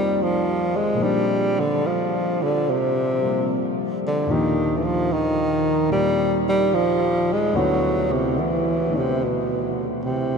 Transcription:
Already playing: F2 C3 D#3 F3 G3 A#3 C4 D#4 F4 G4 A#4
0.22 F3
0.76 G#3
0.94 A#2 F3
1.00 G3 C4 D4
1.06 G4
1.60 D3
1.87 F3
2.42 D3
2.70 C3
3.21 F3 G3 A#3 C4 F4
4.07 D3
4.26 D#2 A#2 F3 D4
4.31 D#3 G4
4.77 E3
4.85 F3
5.13 D#3
5.89 A#2 D#3 G3 C4 F4
6.49 G3
6.74 F3
7.33 G#3
7.54 D2 D3 F#3 B3 E4 F#4
8.12 C3
8.39 E3
8.89 D3 A3 B3 D4 E4
8.97 C3
9.24 B2
10.04 C3

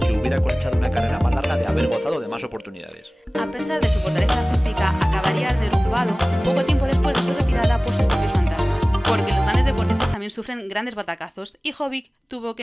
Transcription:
Already playing: F1
0.01 F4 C5, kick
0.14 F3 C4 D#4 A4, muted clean electric guitar stroke
0.25 F2 C4
0.38 kick
0.49 F1 D4 D#5, finger snap
0.61 muted clean electric guitar stroke
0.73 F2 F3 C4 D#4 A4, kick
0.85 C4
0.96 F1 A3 F5
1.09 F3 C4 D#4 A4, muted clean electric guitar stroke
1.21 F2, kick
1.33 D4
1.44 F2 F3 C4 D#4 A4 D5, finger snap
1.68 D#2 G3 D4 D#4 A#4, muted clean electric guitar stroke
1.79 A#3 C5
1.92 A#4
3.35 G3 D4 D#4 A#4
3.59 G3 D4 D#4 A#4
3.82 D#2 F#3 A#3 D#4 D#5, kick, closed hi-hat, crash
4.06 D#3, muted clean electric guitar stroke, closed hi-hat
4.18 F#3 A#3 C4 D#4 A#4, kick
4.30 D#2 D4 F#5, clap, closed hi-hat
4.42 muted clean electric guitar stroke
4.54 D#3, kick, closed hi-hat
4.66 D#4
4.77 D#2 F#3 A#3 D#4 F4 A#4 A#5, closed hi-hat
5.01 D#3 A5, muted clean electric guitar stroke, kick, closed hi-hat
5.13 F#4
5.25 D#3 F#3 A#3 D#4 A#4, muted clean electric guitar stroke, clap, closed hi-hat
5.37 D4
5.49 C2 D#4, closed hi-hat
5.73 F2 G3 A3 F4 G5, kick, closed hi-hat
5.85 G3 C4 F4 A4
5.97 F3, muted clean electric guitar stroke, closed hi-hat
6.09 A3
6.21 F2 C4 F5, clap, closed hi-hat
6.32 G3 C4 F4 A4, muted clean electric guitar stroke
6.45 F3 C5, closed hi-hat
6.57 D4
6.68 F2 F4, kick, closed hi-hat
6.92 F3 G3 C4 F4 A4, muted clean electric guitar stroke, kick, closed hi-hat
7.04 G4
7.16 F3, muted clean electric guitar stroke, clap, closed hi-hat
7.28 C4
7.40 D2 C4, kick, closed hi-hat
7.51 G3 C4 F4 C5
7.64 G1 D#4 F4 D#5, kick, closed hi-hat
7.87 G2, muted clean electric guitar stroke, closed hi-hat
7.99 G3 C4 D#4 F4 A#4, kick
8.11 G1 D4 G5, clap, closed hi-hat
8.23 muted clean electric guitar stroke
8.35 G2, kick, closed hi-hat
8.47 D#4
8.59 G1 G3 D#4 F4 A4 A#5, closed hi-hat
8.83 G2, muted clean electric guitar stroke, kick, closed hi-hat
8.95 G4
9.06 G2 G3 D#4 F4 A#4 G5, muted clean electric guitar stroke, clap, closed hi-hat
9.18 D4
9.30 C2 D#4 G5, closed hi-hat
9.43 A5
9.54 F1 A3 F4, kick, closed hi-hat
9.66 G3 C4 F4 A4
9.78 F2, muted clean electric guitar stroke, closed hi-hat
9.90 A3
10.01 F1 C4, clap, closed hi-hat

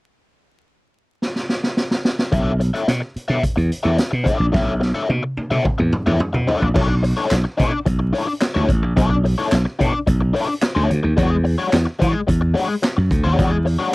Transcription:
1.22 snare
1.36 snare
1.49 snare
1.63 snare
1.77 snare
1.91 snare
2.05 snare
2.19 snare
2.32 B1 D4 A4 C#5 E5, kick, closed hi-hat
2.59 muted overdriven electric guitar stroke, closed hi-hat
2.74 D4 A4 C#5 E5, closed hi-hat
2.87 B2, muted overdriven electric guitar stroke, snare, closed hi-hat
3.00 muted overdriven electric guitar stroke
3.16 muted slap bass stroke, closed hi-hat
3.28 B2 D4 A4 C#5 E5
3.42 muted overdriven electric guitar stroke, muted slap bass stroke, kick, closed hi-hat
3.56 E2, muted overdriven electric guitar stroke, closed hi-hat
3.72 closed hi-hat
3.83 E2 D4 A4 C#5 E5
3.97 muted overdriven electric guitar stroke, snare, closed hi-hat
4.11 B2, muted overdriven electric guitar stroke
4.24 D4 A4 C#5 E5, kick, closed hi-hat
4.39 A#1, muted overdriven electric guitar stroke
4.52 B1 D4 A4 C#5 E5, kick, snare
4.80 muted overdriven electric guitar stroke, snare
4.95 D4 A4 C#5 E5
5.08 B2, muted overdriven electric guitar stroke, high tom
5.23 muted overdriven electric guitar stroke
5.37 muted slap bass stroke, high tom
5.51 B2 D4 A4 C#5 E5
5.64 muted overdriven electric guitar stroke, muted slap bass stroke, kick, mid tom
5.78 E2, muted overdriven electric guitar stroke, mid tom
5.92 mid tom
6.06 E2 D4 A4 C#5 E5, mid tom
6.19 muted overdriven electric guitar stroke, mid tom
6.33 B2, muted overdriven electric guitar stroke, floor tom
6.47 D4 A4 C#5 E5, floor tom
6.61 A#1, muted overdriven electric guitar stroke, floor tom
6.74 B1 D4 E4 A4 C#5, kick, crash
6.88 muted overdriven electric guitar stroke
7.03 muted overdriven electric guitar stroke, open hi-hat
7.17 D4 E4 A4 C#5
7.31 B1, snare, clap, closed hi-hat
7.44 muted overdriven electric guitar stroke
7.57 B2 D4 E4 A4 C#5, kick, closed hi-hat
7.72 muted overdriven electric guitar stroke
7.86 B1, muted overdriven electric guitar stroke, kick, closed hi-hat
7.99 muted overdriven electric guitar stroke
8.13 D4 E4 A4 C#5, open hi-hat
8.27 muted overdriven electric guitar stroke
8.41 muted overdriven electric guitar stroke, snare, clap, closed hi-hat
8.54 D2 D4 E4 A4 C#5
8.68 A1, muted overdriven electric guitar stroke, kick, closed hi-hat
8.82 A#1, muted overdriven electric guitar stroke
8.97 B1 D4 E4 A4 C#5, kick, closed hi-hat
9.10 muted overdriven electric guitar stroke
9.24 muted overdriven electric guitar stroke, open hi-hat
9.38 D4 E4 A4 C#5
9.52 B1, snare, clap, closed hi-hat
9.65 muted overdriven electric guitar stroke
9.79 B2 D4 E4 A4 C#5, kick, closed hi-hat
9.93 muted overdriven electric guitar stroke
10.07 B1, muted overdriven electric guitar stroke, kick, closed hi-hat
10.21 muted overdriven electric guitar stroke
10.34 D4 E4 A4 C#5, open hi-hat
10.48 muted overdriven electric guitar stroke
10.62 muted overdriven electric guitar stroke, snare, clap, closed hi-hat
10.75 D2 D4 E4 A4 C#5
10.89 D2, muted overdriven electric guitar stroke, closed hi-hat
11.03 D#2, muted overdriven electric guitar stroke
11.17 E2 G#3 D4 F#4 C#5, kick, closed hi-hat
11.30 muted overdriven electric guitar stroke
11.44 muted overdriven electric guitar stroke, open hi-hat
11.58 G#3 D4 F#4 C#5
11.73 E2, snare, clap, closed hi-hat
11.86 muted overdriven electric guitar stroke
11.99 E3 G#3 D4 F#4 C#5, kick, closed hi-hat
12.14 muted overdriven electric guitar stroke
12.27 E2, muted overdriven electric guitar stroke, kick, closed hi-hat
12.41 muted overdriven electric guitar stroke
12.54 G#3 D4 F#4 C#5, open hi-hat
12.69 muted overdriven electric guitar stroke
12.82 muted overdriven electric guitar stroke, snare, clap, closed hi-hat
12.97 F#2, muted overdriven electric guitar stroke
13.11 D2, kick, closed hi-hat
13.24 D#2 G#3 D4 F#4 C#5
13.37 E2 G#3 D4 F#4 C#5, kick, closed hi-hat
13.51 muted overdriven electric guitar stroke
13.65 muted overdriven electric guitar stroke, open hi-hat
13.79 G#3 D4 F#4 C#5

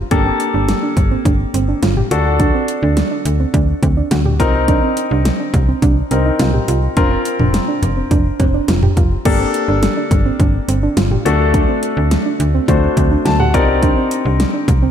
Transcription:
0.11 G1 A#3 D4 G4 A4, kick, closed hi-hat
0.26 C4
0.40 closed hi-hat
0.54 G1 D4
0.69 snare, closed hi-hat
0.83 D4
0.97 G1, kick, closed hi-hat
1.11 C4
1.25 G1 D4, kick, closed hi-hat
1.54 G1 C4, closed hi-hat
1.68 D4
1.83 G1 F4, snare, closed hi-hat
1.97 G4, mid tom
2.11 D2 D4 F#4 A4, closed hi-hat
2.40 D4, kick, closed hi-hat
2.54 C4
2.68 closed hi-hat
2.83 D2 D4
2.97 snare, closed hi-hat
3.11 D4
3.25 D2, closed hi-hat
3.40 C4
3.54 D2 D4, kick, closed hi-hat
3.83 D2 C4, kick, closed hi-hat
3.97 D4
4.11 D2 F#4, snare, closed hi-hat
4.25 G4, mid tom
4.40 C2 C4 D#4 F4 A#4, kick, closed hi-hat
4.68 D4, kick, closed hi-hat
4.83 C4
4.97 closed hi-hat
5.11 C2 D4
5.25 snare, closed hi-hat
5.40 D4
5.54 C2, kick, closed hi-hat
5.68 C4
5.82 C2 D4, kick, closed hi-hat
6.11 C2 C4 D#4 A#4, closed hi-hat
6.25 D#4
6.39 C2 F4, snare, closed hi-hat
6.54 G4, mid tom
6.68 C2 F4, closed hi-hat
6.97 F1 C4 D4 F4 A#4, kick, closed hi-hat
7.11 C4
7.25 closed hi-hat
7.40 F1 D4, mid tom
7.54 snare, closed hi-hat
7.68 D4
7.83 F1, closed hi-hat, mid tom
7.97 C4
8.11 F1 D4, kick, closed hi-hat
8.40 F1 C4, kick, closed hi-hat, cowbell
8.54 D4
8.68 F1 F4, snare, closed hi-hat
8.83 G4, mid tom
8.97 F1 F4, kick, closed hi-hat
9.25 G1 A#3 D4 G4 A4, kick, closed hi-hat, crash
9.40 C4
9.54 closed hi-hat
9.68 G1 D4
9.83 snare, closed hi-hat
9.97 D4
10.11 G1, kick, closed hi-hat
10.26 C4
10.40 G1 D4, kick, closed hi-hat
10.68 G1 C4, closed hi-hat
10.83 D4
10.97 G1 F4, snare, closed hi-hat
11.11 G4, mid tom
11.25 D2 A3 D4 F#4 A4, closed hi-hat
11.54 D4, kick, closed hi-hat
11.69 C4
11.83 closed hi-hat
11.97 D2 D4
12.11 snare, closed hi-hat
12.26 D4
12.40 D2, closed hi-hat
12.54 C4
12.68 D2 A3 D4 F#4 C5, kick, closed hi-hat
12.97 D2 C4, kick, closed hi-hat
13.11 D4
13.25 D2 F#4 A5, snare, closed hi-hat
13.40 G4 F#5, mid tom
13.54 C2 C4 D#4 F4 G4 A#4 D5, kick, closed hi-hat
13.83 D4, kick, closed hi-hat
13.97 C4
14.11 closed hi-hat
14.25 C2 D4
14.40 snare, closed hi-hat
14.54 D4
14.68 C2, kick, closed hi-hat
14.82 C4

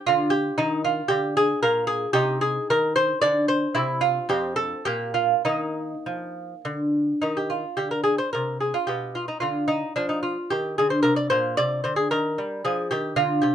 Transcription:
Already playing: C4
0.07 D3 F4
0.30 G4
0.58 D#3 D#4
0.85 F4
1.08 D3 G4
1.37 G#4
1.62 A#2 A#4
1.87 G#4
2.13 C3 D#4 G4
2.41 G#4
2.70 D#3 A#4
2.96 C5
3.21 D3 D5
3.48 C5
3.75 C3 C4 E4
4.01 F4
4.29 F2 C4 G4
4.56 A4
4.85 A#2 A#3 G4
5.14 F4
5.45 D#3 A#3 D#4
6.06 F3
6.65 D3
7.22 D#3 D#4
7.37 G4
7.50 F4
7.77 D3 G4
7.91 A#4
8.04 G#4
8.18 C5
8.33 C3 A#4
8.60 G#4
8.74 F4
8.87 B2 G4
9.15 F4
9.28 D#4
9.40 D3 F4
9.68 D#4
9.96 F3 D4
10.09 D#4
10.23 F4
10.50 D#3 G4
10.78 D3 G#4
10.90 C5
11.03 C3 A#4
11.16 D5
11.30 A#2 C5
11.57 C3 D5
11.84 D3 C5
11.96 G#4
12.11 D#3 A#4
12.38 G3
12.65 F3 G#4
12.91 D#3 G4
13.16 D3 F4
13.42 C3 G4

